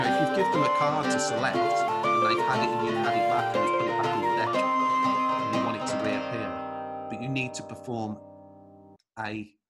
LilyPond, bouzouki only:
\new Staff \with { instrumentName = "Bouzouki" } { \time 9/8 \key c \dorian \tempo 4. = 120 <g, d c' d'>16 <d c' d'>8 <d c' d'>16 <g, d c' d'>8 <g, d c' d'>16 <d c' d'>8 <d c' d'>16 <g, d c' d'>8 <g, d c' d'>16 <d c' d'>8 <d c' d'>16 <g, d c' d'>8 | <a, d a f'>16 <d a f'>8 <d a f'>16 <a, d a f'>8 <a, d a f'>16 <d a f'>8 <d a f'>16 <a, d a f'>8 <a, d a f'>16 <d a f'>8 <d a f'>16 <a, d a f'>8 | <bes, d bes f'>16 <d bes f'>8 <d bes f'>16 <bes, d bes f'>8 <bes, d bes f'>16 <d bes f'>8 <d bes f'>16 <bes, d bes f'>8 <bes, d bes f'>16 <d bes f'>8 <d bes f'>16 <bes, d bes f'>8 | <g, ees c' ees'>16 <ees c' ees'>8 <ees c' ees'>16 <g, ees c' ees'>8 <g, ees c' ees'>16 <ees c' ees'>8 <ees c' ees'>16 <g, ees c' ees'>8 <g, ees c' ees'>16 <ees c' ees'>8 <ees c' ees'>16 <g, ees c' ees'>8 |
<g, ees c' ees'>1~ <g, ees c' ees'>8~ | <g, ees c' ees'>1~ <g, ees c' ees'>8 | }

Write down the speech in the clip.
know, if you've give them a card to select and they've had it and you've had it back and you've put it back in the deck, and you want it to reappear, but you need to perform a